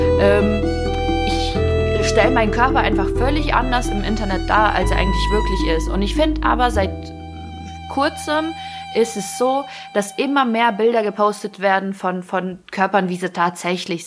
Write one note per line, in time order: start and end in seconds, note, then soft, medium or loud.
0.00 1.52 E1 medium
0.00 0.42 B4 medium
0.00 1.51 B4 medium
0.18 0.31 F#4 medium
0.41 0.53 F#4 medium
0.41 0.64 E5 medium
0.63 0.76 E4 medium
0.63 0.89 F#5 medium
0.85 0.98 G4 medium
0.85 1.58 G5 medium
1.08 1.21 E4 medium
1.32 1.45 E4 medium
1.55 3.12 E1 medium
1.55 1.68 G4 medium
1.55 2.89 A4 medium
1.55 2.70 E5 medium
1.78 1.91 F#4 medium
2.01 2.14 F#4 medium
2.24 2.37 E4 medium
2.47 2.60 G4 medium
2.70 2.82 E4 medium
2.92 3.05 E4 medium
2.92 3.14 G4 medium
3.15 4.78 E1 medium
3.15 3.29 G4 medium
3.15 3.39 B4 medium
3.38 3.51 F#4 medium
3.38 3.61 D5 medium
3.62 3.75 F#4 medium
3.62 3.83 E5 medium
3.85 3.98 E4 medium
3.85 3.99 G5 medium
3.97 4.59 F#5 medium
4.08 4.22 G4 medium
4.33 4.46 E4 medium
4.57 4.71 E4 medium
4.57 4.83 G5 medium
4.81 6.70 G#1 medium
4.81 4.96 G#4 medium
4.81 6.15 B5 loud
5.07 5.22 F#4 medium
5.33 5.48 F4 medium
5.59 5.75 D#4 medium
5.87 6.02 F4 medium
6.16 6.32 D#4 medium
6.44 6.61 D#4 soft
6.73 11.41 E2 medium
6.73 11.40 E4 soft
6.73 11.44 G4 soft
6.73 11.40 G5 medium
6.81 11.48 B4 soft
6.81 11.52 E5 soft